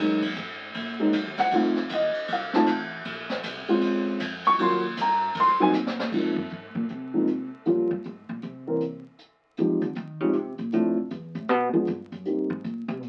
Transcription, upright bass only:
Already playing: F#2
0.36 G#2
0.75 A#2
1.13 F#2
1.25 D#2
1.38 C#2
1.52 F2
1.90 D#2
2.29 C2
2.67 A1
3.06 A#1
3.44 C2
3.68 muted upright bass stroke
3.82 C#2
4.20 F2
4.59 D#2
4.97 G2
5.35 G#2
5.47 F#2
5.60 D#2
5.72 A#2
6.13 A#2
6.36 G2
6.51 G#2
6.75 A#2
6.90 C3
7.67 A#2
7.91 G2
8.06 G#2
8.29 A#2
8.43 C3
9.58 F3
9.82 D3
9.96 D#3
10.20 C#3
10.35 C3
10.59 A#2
10.73 A2
10.97 C2
11.11 E2
11.35 A2
11.49 B2
11.73 G#2
11.88 G2
12.12 F#2
12.26 G2
12.50 G#2
12.64 A#2
12.88 C3
13.03 A#2

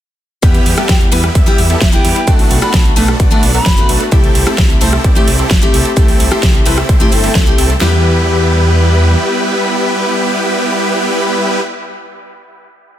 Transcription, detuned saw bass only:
0.43 E2
0.66 E2
0.89 E2
1.12 E2
1.35 E2
1.58 E2
1.81 E1
2.05 E2
2.28 B1
2.51 B1
2.74 B1
2.97 B1
3.20 B1
3.43 B1
3.66 F#1
3.89 B1
4.12 C2
4.35 C2
4.58 C2
4.81 C2
5.04 C2
5.28 C2
5.51 G1
5.74 C2
5.97 C2
6.20 C2
6.43 C2
6.66 C2
6.89 C2
7.12 G1
7.35 C2
7.58 C2
7.82 E2

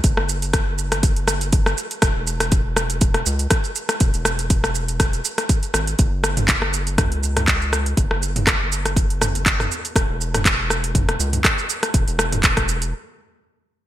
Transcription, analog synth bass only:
0.04 F#1
0.18 F#1
2.02 E1
2.16 E1
3.26 C#2
4.01 E1
4.14 E1
5.74 G#1
5.99 F#1
6.98 C#2
7.97 F#1
8.11 F#1
9.96 E1
10.09 E1
11.20 C#2
11.94 E1
12.07 E1

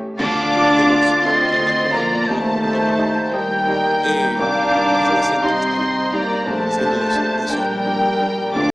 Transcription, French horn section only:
0.19 D4
1.24 C4
1.93 A#3
2.28 A3
3.33 G3
4.40 D5
5.44 C4
6.10 A#3
6.47 A3
7.49 G3
8.56 D4

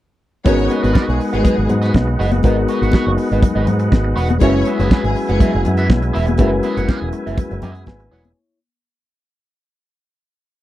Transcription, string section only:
0.46 C#4 C#5
0.83 B3 B4
1.07 G#3 G#4
1.33 G#3 G#4
4.41 C#4 C#5
4.79 B3 B4
5.04 G#3 G#4
5.29 G#3 G#4

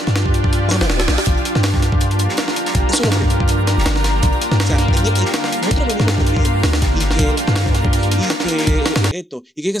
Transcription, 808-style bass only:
0.07 G2
0.81 F1
0.90 D1
1.08 A#1
1.27 G1
1.55 G2
2.75 G1
3.04 G2
3.78 F1
3.86 G1
4.23 G1
4.51 G2
5.71 G1
6.00 G2
6.64 D2
6.82 G1
7.19 G1
7.48 G2
8.67 G1
8.96 G2

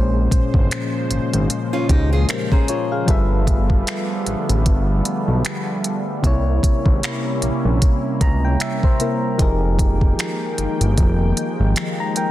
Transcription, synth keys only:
Already playing: A#2 G#3 C#4 C5
2.53 C#4 A#4
2.69 F4 C#5
2.92 G#4 F5
3.06 G3 F4 A4 B4
3.11 E5
6.22 C3 A#3 E4
6.27 C#5
8.22 A#5
8.45 G5
8.61 E5
8.84 C5
8.99 C3 A#3 E4 A#4
9.38 F3 D#4 G4 G#4
9.42 A#4
12.00 A#5
12.17 A#4 G5

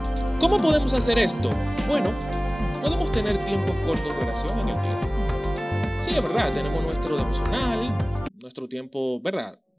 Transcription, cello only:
Already playing: C4
0.70 A#3
1.50 D4
2.31 F4
2.85 G4
3.94 A#4
4.77 F4
5.04 G4
5.58 A4
6.11 G4
6.92 F4

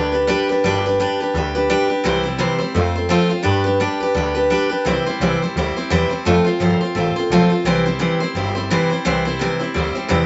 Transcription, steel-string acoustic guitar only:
Already playing: G3 D4 G4 B4
0.12 D4 G4 B4
0.27 G3 D4 G4 B4
0.49 D4 G4 B4
0.64 G3 D4 G4 B4
0.86 D4 G4 B4
1.00 G3 D4 G4 B4
1.20 D4 G4 B4
1.35 G3 D4 G4 B4
1.55 D4 G4 B4
1.70 G3 D4 G4 B4
1.88 D4 G4 B4
2.04 C3 E3 G3 C4 E4 C5
2.23 G3 C4 E4 C5
2.38 C3 E3 G3 C4 E4 C5
2.58 C4 E4 C5
2.62 G3
2.75 A3 C4 F4 C5
2.95 C4 F4 C5
3.09 F3 A3 C4 F4 C5
3.29 C4 F4 C5
3.43 G3 D4 G4 B4
3.64 D4 G4 B4
3.80 G3 D4 G4 B4
4.00 D4 G4 B4
4.15 G3 D4 G4 B4
4.35 D4 G4 B4
4.50 G3 D4 G4 B4
4.69 D4 G4 B4
4.85 C3 E3 G3 C4 E4 C5
5.06 G3 C4 E4 C5
5.21 C3 E3 G3 C4 E4 C5
5.42 G3 C4 E4 C5
5.57 G3 C4 E4 C5
5.76 G3 C4 E4 C5
5.90 C3 E3 G3 C4 E4 C5
6.10 G3 C4 E4 C5
6.25 F3 A3 C4 F4 C5
6.45 C4 F4 C5
6.60 F3 A3 C4 F4 C5
6.81 C4 F4 C5
6.95 A3 C4 F4 C5
7.16 C4 F4 C5
7.32 F3 A3 C4 F4 C5
7.50 C4 F4 C5
7.65 C3 E3 G3 C4 E4 C5
7.86 G3 C4 E4 C5
7.99 C3 E3 G3 C4 E4 C5
8.20 G3 C4 E4 C5
8.35 G3 C4 E4 C5
8.55 G3 C4 E4 C5
8.70 C3 E3 G3 C4 E4 C5
8.90 G3 C4 E4 C5
9.05 C3 E3 G3 C4 E4 C5
9.25 G3 C4 E4 C5
9.39 C3 E3 G3 C4 E4 C5
9.59 C4 E4 C5
9.64 G3
9.74 G3 C4 E4 C5
9.95 G3 C4 E4 C5
10.08 C3 E3 G3 C4 E4 C5

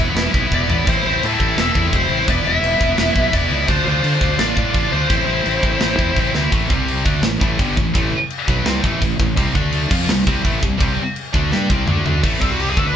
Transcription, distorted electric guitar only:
0.00 B3 E4
0.09 B3 E4
0.16 B3 E4
0.24 B3 E4
0.32 B3 E4
0.39 B3 E4
0.47 B3 E4
0.54 B3 E4
0.62 B3 E4
0.69 B3 E4
0.77 B3 E4
0.86 C4 E4
0.93 C4 E4
1.01 C4 E4
1.09 C4 E4
1.17 C4 E4
1.25 C4 E4
1.33 C4 E4
1.40 C4 E4
1.47 C4 E4
1.56 C4 E4
1.64 C4 E4
1.72 C4 E4
1.79 C4 E4
1.87 C4 E4
1.95 C4 E4
2.03 C4 E4
2.10 C4 E4
2.19 C4 E4
2.27 B3 E4
2.33 B3 E4
2.42 B3 E4
2.50 B3 E4
2.58 B3 E4
2.66 B3 E4
2.74 B3 E4
2.81 B3 E4
2.90 B3 E4
2.98 B3 E4
3.06 B3 E4
3.13 B3 E4
3.21 B3 E4
3.29 B3 E4
3.37 B3 E4
3.45 B3 E4
3.52 B3 E4
3.61 B3 E4
3.69 D4 F4
3.76 D4 F4
3.85 D4 F4
3.91 D4 F4
4.00 D4 F4
4.08 D4 F4
4.16 D4 F4
4.24 D4 F4
4.32 D4 F4
4.40 D4 F4
4.47 D4 F4
4.55 D4 F4
4.63 D4 F4
4.70 D4 F4
4.79 D4 F4
4.86 D4 F4
4.94 D4 F4
5.02 D4 F4
5.09 C4 E4
5.17 C4 E4
5.25 C4 E4
5.34 C4 E4
5.42 C4 E4
5.49 C4 E4
5.57 C4 E4
5.64 C4 E4
5.73 C4 E4
5.80 C4 E4
5.89 C4 E4
5.97 C4 E4
6.04 C4 E4
6.12 C4 E4
6.20 C4 E4
6.28 C4 E4
6.36 C4 E4
6.44 C4 E4
6.52 A2 E3 A3
6.69 C3 G3 C4
7.05 D3 A3 D4
7.22 A2 E3
7.40 A2 E3 A3
7.58 G2 D3 G3
7.77 A2 E3
7.94 A2 E3 A3
8.47 B2 F#3 B3
8.65 C3 G3 C4
8.83 A2 E3 A3
9.00 A2 E3
9.19 A2 E3
9.36 C3 G3 C4
9.54 D3 A3 D4
9.91 F3 C4 F4
10.09 C3 G3
10.27 C3 G3 C4
10.44 A2 E3 A3
10.62 C3 G3
10.78 C3 G3 C4
11.34 D3 A3 D4
11.51 G3 D4 G4
11.69 C3 G3 C4
11.87 D3 A3 D4
12.04 D3 A3 D4
12.22 A2 E3 A3
12.40 C3 G3 C4
12.76 D3 A3 D4

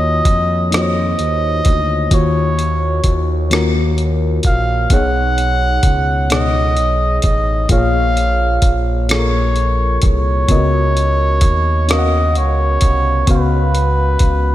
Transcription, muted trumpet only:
Already playing: D#5
0.74 D#5
2.14 C#5
4.46 F5
4.92 F#5
6.32 D#5
7.25 D#5
7.71 F5
9.12 C#5
10.05 C#5
11.92 D#5
12.38 C#5
13.30 B4

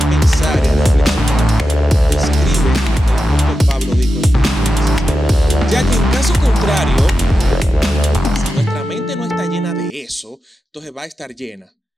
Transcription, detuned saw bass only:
Already playing: D2
0.12 D2
1.17 A1
2.23 D2
2.44 F1
2.65 C2
2.87 A1
3.29 D2
4.34 C2
4.56 A1
4.98 F1
5.61 D2
5.82 F1
6.03 C2
6.25 A1
6.67 D2
6.88 F1
8.15 F1

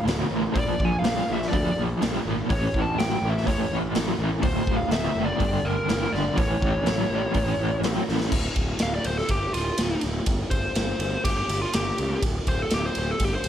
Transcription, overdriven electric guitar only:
0.07 D2 B2
0.31 D2 A2
0.55 A#2 F3
0.80 A#2 F3
1.04 A#2 G3
1.27 A#2 F3
1.52 A#2 F3
1.77 A#2 F3
2.01 A#2 G3
2.26 A#2 F3
2.49 A2 E3
2.75 A2 E3
2.98 A2 F#3
3.22 A2 E3
3.46 A2 E3
3.71 A2 E3
3.95 A2 F#3
4.18 A2 E3
4.41 D2 A2
4.66 D2 A2
4.92 D2 B2
5.16 D2 A2
5.39 G2 D3
5.65 G2 D3
5.88 G2 E3
6.11 G2 D3
6.35 A2 E3
6.61 A2 E3
6.86 A2 F#3
7.10 A2 E3
7.34 A2 E3
7.59 A2 E3
7.84 A2 F#3
8.08 A2 E3

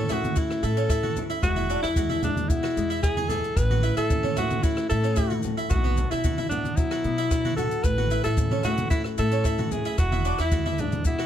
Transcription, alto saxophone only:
Already playing: A4
0.12 F#4
0.38 E4
0.64 A4
1.43 F#4
1.83 E4
2.24 D4
2.49 E4
3.03 G#4
3.28 A4
3.57 B4
3.97 A4
4.38 F#4
4.63 E4
4.89 A4
5.69 F#4
6.11 E4
6.49 D4
6.76 E4
7.56 A4
7.84 B4
8.24 A4
8.64 F#4
8.90 E4
9.19 A4
9.71 G#4
9.99 F#4
10.41 E4
10.80 D4
11.06 E4

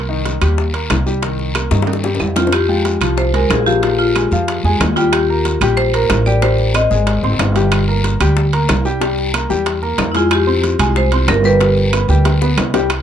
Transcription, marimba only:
2.37 F4
2.53 G4
3.18 C5
3.34 A#4
3.51 G#4
3.67 G4
3.99 F4
4.96 F4
5.12 G4
5.77 C5
5.94 A#4
6.26 D5
6.42 C5
6.75 D#5
10.12 E4
10.17 F4
10.33 G4
10.97 C5
11.29 A#4
11.45 B4

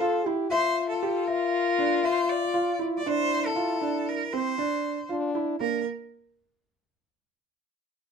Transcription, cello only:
Already playing: C5
0.50 C5
0.89 A4
1.27 A#4
2.04 C5
2.29 D5
2.97 D5
3.07 C5
3.46 A4
4.08 A#4
4.33 C5
5.60 A#4

